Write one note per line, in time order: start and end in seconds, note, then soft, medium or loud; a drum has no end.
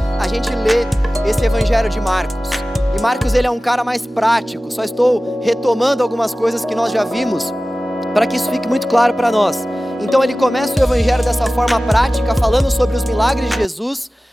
0.00 0.89 F#1 loud
0.00 3.40 F#3 medium
0.00 3.40 C#4 medium
0.00 3.41 E4 medium
0.00 3.40 B4 medium
0.00 0.21 E5 loud
0.24 closed hi-hat medium
0.47 cross-stick loud
0.47 closed hi-hat medium
0.70 clap loud
0.70 closed hi-hat medium
0.92 1.36 F#1 loud
0.92 kick loud
0.92 closed hi-hat medium
1.04 cross-stick medium
1.15 1.37 D#5 medium
1.15 closed hi-hat medium
1.38 1.60 F#1 loud
1.38 1.60 C#5 medium
1.38 kick loud
1.38 closed hi-hat medium
1.61 2.72 F#1 loud
1.61 2.04 D#5 loud
1.61 kick loud
1.61 closed hi-hat medium
2.07 closed hi-hat medium
2.30 closed hi-hat medium
2.53 clap loud
2.53 closed hi-hat medium
2.75 2.98 F#1 loud
2.75 3.40 C#5 medium
2.75 kick loud
2.75 closed hi-hat medium
2.98 closed hi-hat medium
3.21 3.43 F#1 loud
3.21 kick loud
3.21 cross-stick loud
3.21 closed hi-hat medium
3.44 7.07 B2 medium
3.44 7.07 A#3 medium
3.44 7.07 D#4 medium
3.44 7.07 C#5 medium
3.44 3.87 D#5 medium
4.81 5.03 C#5 medium
5.04 5.26 B4 medium
5.27 5.70 C#5 medium
6.64 6.86 D#5 medium
6.87 7.09 F#5 medium
7.11 10.73 F#2 medium
7.11 10.73 F#3 medium
7.11 10.73 E4 medium
7.11 10.73 B4 medium
7.11 7.54 E5 loud
7.11 swell medium
8.48 8.70 D#5 medium
8.71 8.93 C#5 medium
8.94 9.37 D#5 medium
10.08 10.73 C#5 medium
10.77 10.99 B1 loud
10.77 13.65 A#3 medium
10.77 13.65 B3 medium
10.77 13.65 D#4 medium
10.77 11.20 D#5 loud
10.77 kick loud
10.77 closed hi-hat medium
10.77 crash loud
11.00 11.88 B1 loud
11.23 closed hi-hat medium
11.46 cross-stick medium
11.46 closed hi-hat medium
11.69 clap loud
11.69 closed hi-hat medium
11.91 12.36 B1 loud
11.91 kick loud
11.91 closed hi-hat medium
12.04 cross-stick medium
12.14 12.36 C#5 medium
12.14 closed hi-hat medium
12.37 12.59 B1 loud
12.37 12.59 B4 medium
12.37 kick loud
12.37 closed hi-hat medium
12.60 13.65 B1 loud
12.60 13.03 C#5 loud
12.60 kick loud
12.60 closed hi-hat medium
13.06 closed hi-hat medium
13.29 closed hi-hat medium
13.52 clap loud
13.52 closed hi-hat medium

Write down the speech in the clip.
a gente lê esse evangelho de Marcos. E Marcos ele é um cara mais prático. Só estou retomando algumas coisas que nós já vimos para que isso fique muito claro para nós. Então ele começa o evangelho dessa forma prática, falando sobre os milagres de Jesus,